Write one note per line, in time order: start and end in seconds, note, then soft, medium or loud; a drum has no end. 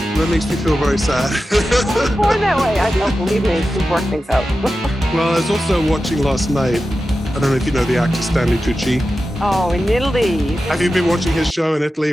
0.00 0.14 G#2 loud
0.00 0.15 G#3 medium
0.00 0.15 D#4 loud
0.00 0.15 G#4 loud
0.14 0.31 C#1 medium
0.14 0.32 C#2 medium
0.14 0.32 G#2 loud
0.14 0.32 C#3 loud
0.14 kick loud
0.14 china medium
0.14 crash loud
0.33 0.49 C#1 medium
0.33 0.47 C#2 medium
0.33 0.47 G#2 medium
0.33 kick medium
0.49 0.67 C#1 medium
0.49 0.63 C#2 medium
0.49 0.64 G#2 medium
0.49 snare loud
0.49 china medium
0.67 0.83 G#1 medium
0.67 0.83 G#2 medium
0.67 0.84 D#3 medium
0.67 0.84 G#3 loud
0.67 kick loud
0.84 1.01 C#1 medium
0.84 0.98 C#2 medium
0.84 0.98 G#2 medium
0.84 kick medium
0.84 china medium
1.01 1.18 E1 medium
1.01 1.18 E2 medium
1.01 1.19 B2 medium
1.01 1.19 E3 loud
1.01 kick loud
1.19 1.36 C#1 medium
1.19 1.33 C#2 medium
1.19 1.33 G#2 medium
1.19 snare loud
1.19 china medium
1.54 1.71 D#1 medium
1.54 1.71 D#2 medium
1.54 1.71 A#2 loud
1.54 1.72 D#3 loud
1.54 kick loud
1.54 china medium
1.71 1.88 C#1 medium
1.71 1.85 C#2 medium
1.71 1.86 G#2 medium
1.71 kick medium
1.88 2.05 B1 loud
1.88 2.05 B2 loud
1.88 2.05 F#3 loud
1.88 2.05 B3 loud
1.88 snare loud
1.88 china medium
2.06 2.23 C#1 medium
2.06 2.20 C#2 medium
2.06 2.20 G#2 medium
2.06 kick loud
2.23 2.72 E1 loud
2.23 2.74 E2 loud
2.23 2.75 B2 loud
2.23 2.75 E3 loud
2.23 kick loud
2.23 china medium
2.58 snare loud
2.58 china medium
2.75 2.91 F#1 loud
2.75 2.92 F#2 medium
2.75 2.92 C#3 loud
2.75 2.92 F#3 loud
2.75 kick loud
2.75 crash loud
2.92 3.09 C2 medium
2.92 3.09 C3 medium
2.92 3.09 G3 loud
2.92 3.09 C4 loud
2.92 kick loud
2.92 china medium
3.10 3.25 C2 medium
3.10 3.24 C3 medium
3.10 3.24 G3 medium
3.10 kick medium
3.26 3.43 C2 medium
3.26 3.41 C3 medium
3.26 3.41 G3 medium
3.26 snare loud
3.26 china medium
3.44 3.61 F#2 medium
3.44 3.61 F#3 medium
3.44 3.61 C#4 medium
3.44 3.62 F#4 loud
3.44 kick loud
3.62 3.78 C2 medium
3.62 3.76 C3 medium
3.62 3.76 G3 medium
3.62 kick medium
3.62 china medium
3.79 3.96 D#2 loud
3.79 3.96 D#3 loud
3.79 3.96 A#3 loud
3.79 3.96 D#4 loud
3.79 kick loud
3.96 4.13 C2 medium
3.96 4.10 C3 medium
3.96 4.10 G3 medium
3.96 snare loud
3.96 china medium
4.31 4.48 C#2 medium
4.31 4.48 C#3 medium
4.31 4.48 G#3 medium
4.31 4.49 C#4 loud
4.31 kick loud
4.31 china medium
4.49 4.65 C2 medium
4.49 4.63 C3 medium
4.49 4.63 G3 medium
4.49 kick medium
4.66 4.83 A2 medium
4.66 4.84 A3 medium
4.66 4.84 E4 medium
4.66 4.84 A4 loud
4.66 snare loud
4.66 china medium
4.84 5.00 C2 medium
4.84 4.98 C3 medium
4.84 4.99 G3 medium
4.84 kick loud
5.01 5.50 D#2 loud
5.01 5.53 D#3 medium
5.01 5.53 A#3 loud
5.01 5.53 D#4 loud
5.01 kick loud
5.01 china medium
5.36 snare loud
5.36 china medium
5.53 5.69 E2 loud
5.53 5.69 E3 medium
5.53 5.70 B3 loud
5.53 5.71 E4 loud
5.53 snare medium
5.69 5.87 C#1 medium
5.69 5.86 C#2 medium
5.69 5.86 G#2 medium
5.69 5.87 C#3 medium
5.69 kick loud
5.69 open hi-hat medium
5.87 6.04 C#1 medium
5.87 5.96 C#2 medium
5.87 5.95 G#2 medium
5.87 kick medium
5.96 6.04 C#2 medium
5.96 6.05 G#2 medium
6.05 6.21 C#1 medium
6.05 6.21 C#2 medium
6.05 6.21 G#2 medium
6.05 snare loud
6.05 open hi-hat medium
6.22 6.39 C#1 medium
6.22 6.30 C#2 medium
6.22 6.30 G#2 medium
6.22 kick medium
6.31 6.38 C#2 medium
6.31 6.38 G#2 medium
6.31 kick medium
6.39 6.56 C#1 medium
6.39 6.55 C#2 medium
6.39 6.55 G#2 medium
6.39 kick medium
6.39 open hi-hat medium
6.57 6.73 C#1 medium
6.57 6.66 C#2 medium
6.57 6.65 G#2 medium
6.67 6.73 C#2 medium
6.67 6.74 G#2 medium
6.74 7.07 C#1 medium
6.74 6.90 C#2 medium
6.74 6.90 G#2 medium
6.74 snare loud
6.74 open hi-hat medium
6.91 7.00 C#2 medium
6.91 7.00 G#2 medium
6.91 kick medium
7.01 7.07 C#2 medium
7.01 7.08 G#2 medium
7.08 7.26 C#1 medium
7.08 7.25 C#2 medium
7.08 7.24 G#2 medium
7.08 kick loud
7.08 open hi-hat medium
7.25 7.41 G#1 medium
7.25 7.33 C#2 medium
7.25 7.33 G#2 medium
7.25 kick medium
7.34 7.41 C#2 medium
7.34 7.41 G#2 medium
7.42 7.76 G#1 medium
7.42 7.59 C#2 medium
7.42 7.59 G#2 medium
7.42 snare loud
7.42 open hi-hat medium
7.60 7.67 C#2 medium
7.60 7.66 G#2 medium
7.60 kick medium
7.67 7.76 C#2 medium
7.67 7.77 G#2 medium
7.67 kick medium
7.76 7.94 A1 medium
7.76 7.94 A2 medium
7.76 7.94 E3 medium
7.76 7.95 A3 loud
7.76 kick loud
7.76 open hi-hat medium
7.94 8.12 A1 medium
7.94 8.02 A2 medium
7.94 8.01 E3 medium
8.03 8.10 A2 medium
8.03 8.11 E3 medium
8.12 8.29 A1 medium
8.12 8.28 A2 medium
8.12 8.28 E3 medium
8.12 8.29 A3 loud
8.12 snare loud
8.12 open hi-hat medium
8.29 8.47 C2 medium
8.29 8.37 A2 medium
8.29 8.37 E3 medium
8.29 kick medium
8.38 8.47 A2 medium
8.38 8.47 E3 medium
8.47 8.65 C#1 loud
8.47 8.63 C#2 medium
8.47 8.63 G#2 medium
8.47 8.65 C#3 loud
8.47 kick loud
8.47 open hi-hat medium
8.64 8.82 C#1 medium
8.64 8.73 C#2 medium
8.64 8.72 G#2 medium
8.64 kick medium
8.73 8.81 C#2 medium
8.73 8.82 G#2 medium
8.82 8.99 C#1 medium
8.82 8.98 C#2 medium
8.82 8.98 G#2 medium
8.82 snare loud
8.82 open hi-hat medium
8.99 9.17 C#1 medium
8.99 9.09 C#2 medium
8.99 9.08 G#2 medium
8.99 kick medium
9.09 9.18 C#2 medium
9.09 9.18 G#2 medium
9.09 kick medium
9.17 9.34 C#1 loud
9.17 9.34 C#2 medium
9.17 9.34 G#2 medium
9.17 kick medium
9.17 open hi-hat medium
9.35 9.51 C#1 medium
9.35 9.44 C#2 medium
9.35 9.43 G#2 medium
9.44 9.51 C#2 medium
9.44 9.51 G#2 medium
9.52 9.86 C#1 medium
9.52 9.68 C#2 medium
9.52 9.68 G#2 medium
9.52 snare loud
9.52 open hi-hat medium
9.70 9.78 C#2 medium
9.70 9.77 G#2 medium
9.70 kick medium
9.78 9.86 C#2 medium
9.78 9.87 G#2 medium
9.87 10.04 C#1 medium
9.87 10.03 C#2 medium
9.87 10.03 G#2 medium
9.87 kick loud
9.87 open hi-hat medium
10.04 10.22 G#1 medium
10.04 10.12 C#2 medium
10.04 10.12 G#2 medium
10.04 kick medium
10.13 10.21 C#2 medium
10.13 10.21 G#2 medium
10.22 10.55 C#1 medium
10.22 10.38 C#2 medium
10.22 10.37 G#2 medium
10.22 snare loud
10.22 open hi-hat medium
10.39 10.47 C#2 medium
10.39 10.47 G#2 medium
10.39 kick medium
10.48 10.56 C#2 medium
10.48 10.56 G#2 medium
10.48 kick medium
10.57 10.74 F#1 medium
10.57 10.73 F#2 medium
10.57 10.73 C#3 loud
10.57 10.74 F#3 medium
10.57 kick medium
10.57 open hi-hat medium
10.74 10.90 F#1 medium
10.74 10.82 F#2 medium
10.74 10.82 C#3 medium
10.83 10.91 F#2 medium
10.83 10.92 C#3 medium
10.91 11.08 F#1 medium
10.91 11.08 F#2 medium
10.91 11.08 C#3 loud
10.91 11.09 F#3 loud
10.91 snare medium
11.09 11.26 F#1 medium
11.09 11.18 F#2 medium
11.09 11.18 C#3 medium
11.09 snare medium
11.19 11.26 F#2 medium
11.19 11.26 C#3 medium
11.26 11.43 C#1 medium
11.26 11.43 C#2 medium
11.26 11.43 G#2 medium
11.26 11.44 C#3 medium
11.26 kick loud
11.26 open hi-hat medium
11.44 11.50 C#1 medium
11.44 11.50 C#2 medium
11.44 11.50 G#2 medium
11.44 kick medium